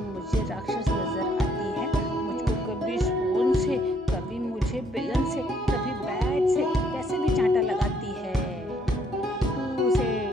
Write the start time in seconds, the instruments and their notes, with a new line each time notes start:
Already playing: steel-string acoustic guitar E2 G#3 B3
0.15 steel-string acoustic guitar E4
0.32 steel-string acoustic guitar E2, kick
0.68 steel-string acoustic guitar B3 G#4
0.86 steel-string acoustic guitar E2 G#3 B3 E4, kick
1.21 steel-string acoustic guitar F#4
1.40 steel-string acoustic guitar E2 G#4, kick
1.76 steel-string acoustic guitar E4
1.93 steel-string acoustic guitar E2 E4, kick
2.29 steel-string acoustic guitar B3
2.47 steel-string acoustic guitar E2 E4, kick
2.81 steel-string acoustic guitar F4
3.01 steel-string acoustic guitar A2 E4 F#4, kick
3.34 steel-string acoustic guitar E4
3.54 steel-string acoustic guitar A2, kick
4.08 steel-string acoustic guitar A2, kick
4.43 steel-string acoustic guitar C#4
4.61 steel-string acoustic guitar A2, kick
4.96 steel-string acoustic guitar C#4
5.14 steel-string acoustic guitar E2 E4, kick
5.49 steel-string acoustic guitar G#4
5.67 steel-string acoustic guitar E2 G#4, kick
6.02 steel-string acoustic guitar F#4
6.20 steel-string acoustic guitar E2, kick
6.55 steel-string acoustic guitar E4
6.74 steel-string acoustic guitar E2, kick
7.09 steel-string acoustic guitar F#4
7.27 steel-string acoustic guitar E2, kick
7.62 steel-string acoustic guitar G#4
7.81 steel-string acoustic guitar E2, kick
8.15 steel-string acoustic guitar G#3
8.35 steel-string acoustic guitar E2, kick
8.68 steel-string acoustic guitar B3
8.87 steel-string acoustic guitar E2, kick
9.12 steel-string acoustic guitar G4
9.23 steel-string acoustic guitar G#4
9.42 steel-string acoustic guitar A2 E4, kick
9.78 steel-string acoustic guitar F#4
9.95 steel-string acoustic guitar A2 G#4, kick